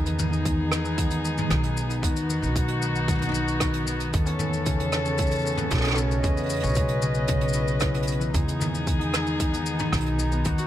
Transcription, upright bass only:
0.00 1.47 E2 medium
1.50 2.00 B1 loud
2.03 2.44 E2 medium
2.42 4.10 B1 medium
4.14 5.68 E2 loud
5.71 6.21 B1 loud
6.24 6.65 E2 medium
6.63 8.31 B1 medium
8.34 9.89 E2 medium
9.93 10.42 B1 medium
10.46 10.66 E2 medium

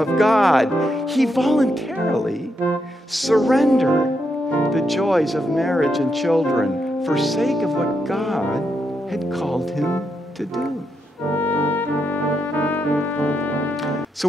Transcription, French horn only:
0.06 0.69 C4 medium
0.71 1.17 D4 medium
1.18 1.33 A#3 medium
1.34 1.73 C4 medium
1.96 2.26 A3 medium
3.24 4.15 C4 medium
4.19 5.13 D4 medium
5.15 5.49 F4 medium
5.48 5.66 E4 medium
5.65 5.83 C4 medium
5.81 6.46 D4 medium
6.45 7.11 C4 medium
7.09 8.08 D4 medium
8.08 8.42 A3 medium
8.41 9.11 G3 medium
9.10 10.50 F3 medium
11.20 11.35 A#3 soft
11.53 11.68 A#3 soft
11.87 12.01 A#3 soft
12.20 12.34 A#3 soft
12.52 12.66 A#3 soft
12.84 12.99 A#3 soft
13.16 13.31 A3 soft
13.49 13.63 A3 soft
13.81 13.95 A3 soft

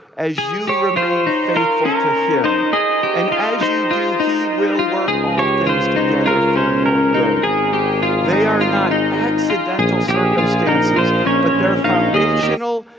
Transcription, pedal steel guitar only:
0.69 0.97 C#5 medium
0.97 1.56 C5 medium
1.57 1.84 A#4 medium
1.86 2.46 A#4 medium
2.45 2.72 C5 medium
2.73 3.62 D#5 medium
3.62 4.75 C5 medium
5.39 5.68 C#5 medium
5.69 6.23 C5 medium
6.28 6.57 A#4 medium
6.57 6.83 C5 medium
6.86 7.46 A#4 medium
7.43 9.45 G#4 medium
10.10 10.70 G#4 medium
10.69 10.98 A#4 medium
10.98 11.26 C5 medium
11.27 11.84 C#5 medium
11.84 12.15 F5 medium
12.16 12.58 D#5 medium

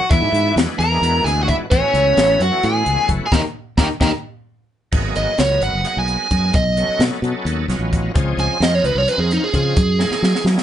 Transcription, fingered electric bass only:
0.11 0.20 E2 medium
0.22 0.31 G#2 medium
0.32 0.51 G#2 medium
0.56 0.65 E2 medium
0.79 0.98 E2 medium
1.02 1.20 E2 medium
1.24 1.52 D2 medium
1.59 muted fingered electric bass stroke soft
1.72 1.81 A1 loud
1.94 2.12 C#2 medium
2.17 2.36 A1 medium
2.40 2.49 F#2 medium
2.64 2.82 A2 loud
2.86 2.96 C#2 medium
3.09 3.18 F#1 medium
3.32 3.41 D#2 loud
3.78 3.87 D#2 medium
4.01 4.10 D#2 medium
4.93 5.12 G#1 medium
5.17 5.26 G#1 medium
5.39 5.57 C#2 medium
5.61 5.71 G#1 medium
5.73 5.83 F#1 medium
5.97 6.15 B1 medium
6.31 6.50 F#2 medium
6.54 6.82 B1 medium
6.89 muted fingered electric bass stroke soft
6.99 7.09 B2 medium
7.22 7.32 B2 medium
7.45 7.64 D#2 medium
7.68 7.78 B1 medium
7.79 8.08 A1 medium
8.16 8.34 C#2 medium
8.37 8.47 C#2 medium
8.60 8.79 F2 medium
8.84 8.93 C#2 medium
8.95 9.05 C2 medium
9.18 9.37 F2 medium
9.54 9.72 C#3 medium
9.77 10.05 F#2 loud
10.11 muted fingered electric bass stroke soft
10.22 10.32 F#3 medium
10.44 10.54 F#3 medium

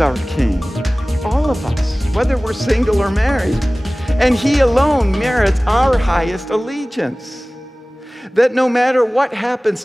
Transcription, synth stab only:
0.39 0.49 A#3 loud
0.39 0.49 D#4 medium
0.39 0.49 D#5 loud
0.75 0.80 A#3 medium
0.75 0.80 D#4 medium
0.75 0.80 D#5 loud
1.08 1.15 A#3 medium
1.08 1.15 D#4 medium
1.08 1.15 D#5 medium
1.44 1.49 A#3 medium
1.44 1.49 D#4 medium
1.44 1.49 D#5 medium
1.77 1.88 A#3 medium
1.77 1.88 D#4 medium
1.77 1.88 D#5 loud
2.24 2.34 A#3 medium
2.24 2.34 D#4 medium
2.24 2.34 D#5 loud
2.60 2.65 A#3 medium
2.60 2.65 D#4 medium
2.60 2.65 D#5 loud
2.93 2.99 A#3 medium
2.93 2.99 D#4 medium
2.93 2.99 D#5 medium
3.29 3.34 A#3 medium
3.29 3.34 D#4 medium
3.29 3.34 D#5 medium
3.62 3.72 A#3 medium
3.62 3.72 D#4 medium
3.62 3.72 D#5 loud
4.08 4.19 A#3 medium
4.08 4.19 D#4 medium
4.08 4.19 D#5 loud
4.44 4.49 A#3 medium
4.44 4.49 D#4 medium
4.44 4.49 D#5 medium
4.78 4.84 A#3 medium
4.78 4.84 D#4 medium
4.78 4.84 D#5 medium
5.14 5.19 A#3 medium
5.14 5.19 D#4 medium
5.14 5.19 D#5 medium
5.47 5.53 A#3 medium
5.47 5.53 D#4 medium
5.47 5.53 F#5 medium
5.93 6.11 A#3 medium
5.93 6.11 D#4 medium
5.93 6.11 D#5 loud

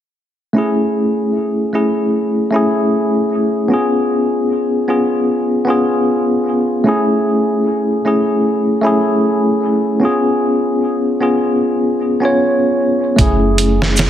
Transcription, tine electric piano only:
0.53 1.68 A3 medium
0.53 1.69 C#4 medium
0.53 1.70 E4 medium
0.58 1.71 G#4 medium
1.73 2.48 A3 medium
1.73 2.49 C#4 medium
1.73 2.49 E4 medium
1.73 2.49 G#4 medium
2.51 3.66 A3 medium
2.51 3.67 C#4 medium
2.51 3.68 E4 medium
2.56 3.69 G#4 medium
3.68 4.84 B3 medium
3.68 4.85 C#4 medium
3.68 4.86 F4 medium
3.73 4.87 G#4 medium
4.88 5.64 B3 medium
4.88 5.64 C#4 medium
4.88 5.64 F4 medium
4.88 5.65 G#4 medium
5.65 6.81 B3 medium
5.65 6.82 C#4 medium
5.65 6.83 F4 medium
5.70 6.84 G#4 medium
6.84 8.00 A3 medium
6.84 8.00 C#4 medium
6.84 8.01 E4 medium
6.89 8.02 G#4 medium
8.05 8.80 A3 medium
8.05 8.80 C#4 medium
8.05 8.81 E4 medium
8.05 8.81 G#4 medium
8.81 9.97 A3 medium
8.81 9.98 C#4 medium
8.81 9.99 E4 medium
8.86 10.00 G#4 loud
10.00 11.15 B3 medium
10.00 11.16 C#4 medium
10.00 11.17 F4 medium
10.05 11.18 G#4 medium
11.21 11.96 B3 medium
11.21 11.96 C#4 medium
11.21 11.96 F4 medium
11.21 11.97 G#4 medium
12.20 13.13 B3 medium
12.20 13.14 C#4 medium
12.20 13.15 F4 medium
12.25 13.16 C#5 medium
13.16 14.10 A3 medium
13.16 14.10 C#4 medium
13.16 14.10 E4 medium
13.21 14.10 G#4 medium

